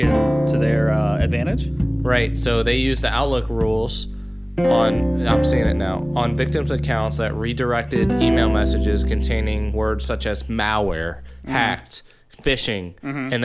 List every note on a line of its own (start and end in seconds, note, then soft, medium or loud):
0.03 1.15 D2 medium
0.03 3.59 D3 soft
0.07 3.61 F3 soft
0.07 3.63 C4 soft
0.14 3.65 E4 soft
1.20 1.46 E2 medium
1.50 1.76 C2 medium
1.80 3.57 A1 medium
3.61 4.89 G1 medium
4.58 5.28 F3 soft
4.64 5.30 C4 soft
4.69 5.31 D4 soft
4.94 5.26 C2 medium
5.29 5.62 D2 medium
5.29 7.95 F3 soft
5.29 8.04 C4 soft
5.29 8.04 D4 soft
5.65 7.99 D2 medium
7.96 11.77 G3 soft
8.03 11.80 C2 medium
8.09 11.90 B3 soft
8.21 12.02 E4 medium